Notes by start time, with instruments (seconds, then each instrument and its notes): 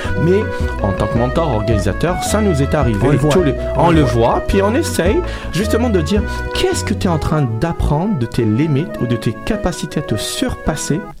0.04 sub bass F#2, steel-string acoustic guitar B3 D#4 F#4 B4, accordion B4, flute B4, bodhran
0.13 steel-string acoustic guitar D#4 F#4 B4
0.22 steel-string acoustic guitar B3 D#4 F#4 B4
0.40 steel-string acoustic guitar B3 D#4 F#4 B4, flute C#5, bodhran
0.60 sub bass B1, steel-string acoustic guitar B2 F#3 B3 E4 F#4 B4, flute B4, accordion B4, bodhran
0.70 steel-string acoustic guitar B3 E4 F#4
0.78 steel-string acoustic guitar B3 E4 F#4 B4, flute C#5, accordion C#5, bodhran
0.96 sub bass B1, steel-string acoustic guitar B3 E4 F#4 B4, flute C#5, accordion C#5, bodhran
1.15 sub bass B1, steel-string acoustic guitar B2 F#3 B3 E4 F#4 B4, flute D#5, accordion D#5, bodhran
1.23 steel-string acoustic guitar B3 E4 F#4 B4
1.33 steel-string acoustic guitar B3 E4 F#4 B4, accordion E5, flute E5
1.51 steel-string acoustic guitar B3 E4 F#4 B4, accordion E5, flute E5, bodhran
1.70 sub bass A1, steel-string acoustic guitar A2 A3 C#4 E4 A4, flute D#5, accordion D#5, bodhran
1.79 steel-string acoustic guitar C#4 E4 A4
1.89 steel-string acoustic guitar A3 C#4 E4 A4, flute C#5, accordion C#5
2.07 sub bass A1, steel-string acoustic guitar A3 C#4 E4 A4, flute F#5, accordion F#5, bodhran
2.26 sub bass E2, steel-string acoustic guitar A2 A3 C#4 E4 A4, flute E5, accordion E5, bodhran
2.35 steel-string acoustic guitar C#4 E4 A4
2.45 steel-string acoustic guitar A3 C#4 E4 A4
2.63 steel-string acoustic guitar A3 C#4 E4, flute C#5, bodhran
2.67 steel-string acoustic guitar A4
2.82 sub bass E1, steel-string acoustic guitar E3 F#3 B3 E4 F#4, flute B4, accordion B4, bodhran
2.91 steel-string acoustic guitar B3 E4 F#4
3.00 steel-string acoustic guitar F#3 B3 E4 F#4, accordion C#5, bodhran
3.19 sub bass E1, steel-string acoustic guitar F#3 B3 E4 F#4, flute C#5, accordion C#5, bodhran
3.37 sub bass B1, steel-string acoustic guitar E3 F#3 B3 E4 F#4, flute D#5, accordion D#5, bodhran
3.47 steel-string acoustic guitar B3 E4 F#4
3.56 steel-string acoustic guitar F#3 B3 E4 F#4, flute E5, accordion E5
3.75 steel-string acoustic guitar F#3 B3 E4 F#4, accordion E5, bodhran
3.94 sub bass B1, steel-string acoustic guitar B3 D#4 F#4 B4, flute D#5, accordion D#5, bodhran
4.05 steel-string acoustic guitar D#4 F#4
4.12 steel-string acoustic guitar B3 D#4 F#4, flute C#5, accordion C#5, bodhran
4.16 steel-string acoustic guitar B4
4.31 sub bass B1, steel-string acoustic guitar B3 D#4 F#4 B4, flute D#5, accordion D#5, bodhran
4.49 sub bass F#2, steel-string acoustic guitar B3 D#4 F#4 B4, flute B4, accordion B4, bodhran
4.57 steel-string acoustic guitar D#4 F#4 B4
4.67 steel-string acoustic guitar B3 D#4 F#4 B4
4.86 steel-string acoustic guitar B3 D#4 F#4 B4, bodhran
5.05 sub bass A1, steel-string acoustic guitar A2 A3 C#4 E4 A4, flute A4, accordion A4, bodhran
5.14 steel-string acoustic guitar C#4 E4 A4
5.23 steel-string acoustic guitar A3 C#4 E4 A4, accordion C#5, bodhran
5.42 sub bass A1, steel-string acoustic guitar A3 C#4 E4 A4, flute C#5, accordion C#5, bodhran
5.60 sub bass E2, steel-string acoustic guitar A2 A3 C#4 E4 A4, flute D#5, accordion D#5, bodhran
5.70 steel-string acoustic guitar C#4 E4 A4
5.79 steel-string acoustic guitar A3 C#4 E4 A4, flute E5, accordion E5
5.97 steel-string acoustic guitar A3 C#4 E4 A4, flute C#5, accordion C#5, bodhran
6.09 accordion A4
6.16 sub bass B1, steel-string acoustic guitar B3 D#4 F#4 B4, flute B4, accordion B4, bodhran
6.26 steel-string acoustic guitar D#4 F#4 B4
6.35 steel-string acoustic guitar B3 D#4 F#4, bodhran
6.39 steel-string acoustic guitar B4
6.54 sub bass B1, steel-string acoustic guitar B3 D#4 F#4 B4, bodhran
6.72 sub bass F#2, steel-string acoustic guitar B3 D#4 F#4 B4, bodhran
6.82 steel-string acoustic guitar D#4 F#4 B4
6.91 steel-string acoustic guitar B3 D#4 F#4 B4
7.09 steel-string acoustic guitar B3 D#4 F#4 B4, accordion G#4
7.28 steel-string acoustic guitar B3 D#4 F#4 B4, accordion F#4
7.47 accordion A4
7.66 accordion G#4
7.84 steel-string acoustic guitar B3 D#4 F#4 B4, accordion F#4
8.03 accordion A4
8.22 accordion B4
8.40 steel-string acoustic guitar A2 A3 C#4 E4 A4, accordion A4
8.77 accordion B4
8.89 accordion D#5
8.96 steel-string acoustic guitar A2 A3 C#4 E4 A4, accordion C#5
9.33 accordion C#5
9.51 steel-string acoustic guitar B3 D#4 F#4 B4, accordion D#5
9.70 accordion B4
9.89 accordion C#5
10.08 steel-string acoustic guitar B3 D#4 F#4 B4, accordion D#5
10.46 accordion C#5
10.64 steel-string acoustic guitar E3 G#3 B3 E4, accordion B4
11.03 accordion G#4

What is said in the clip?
Mais en tant que mentor, organisateur, ça nous est arrivé. On le voit. tous les- On le voit. voit. Puis on essaye justement de dire qu'est-ce que tu es en train d'apprendre de tes limites ou de tes capacités à te surpasser